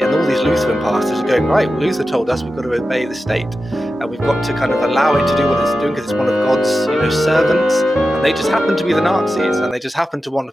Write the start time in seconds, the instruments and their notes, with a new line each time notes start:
Already playing: grand piano G#3 C4 F#4, saxophone section G#3 F#4 C5
0.00 saxophone section D#4
0.44 grand piano D#2, saxophone section G#3 D#4 F#4 C5
0.90 saxophone section F#3 C4 D#4 G#4, grand piano G#3 C4 F#4
1.23 saxophone section F#3 C4 D#4 G#4
1.37 grand piano D#2 D#3
1.84 grand piano G#3 C4 F#4
2.31 grand piano D#2
2.78 grand piano G3 C#4 D#4
3.26 grand piano A#1
3.72 grand piano G3 C#4 D#4
4.19 grand piano A#1, saxophone section G#3 D4 F4 A#4
4.66 grand piano G#3 A#3 D4, saxophone section G#3 D4 F4 C5
5.00 saxophone section A#3 F4 G#4 D5
5.13 grand piano F1 F2
5.60 grand piano G#3 A#3 D4
6.07 grand piano G#2, saxophone section G#3 D#4 F#4 C5
6.53 grand piano G#3 C4 F#4
6.87 saxophone section G#3 D#4 F#4 A#4
7.00 grand piano D#2 D#3
7.34 saxophone section G#3 D#4 F#4 C5
7.48 grand piano G#3 C4 F#4
7.95 grand piano D#2, saxophone section A#3 D#4 G4 C#5
8.42 grand piano G3 C#4 D#4, saxophone section G3 C#4 D#4 A#4
8.89 grand piano G#2, saxophone section F#3 C4 D#4 G#4
9.36 saxophone section F#3 C4 D#4 A#4, grand piano G#3 C4 F#4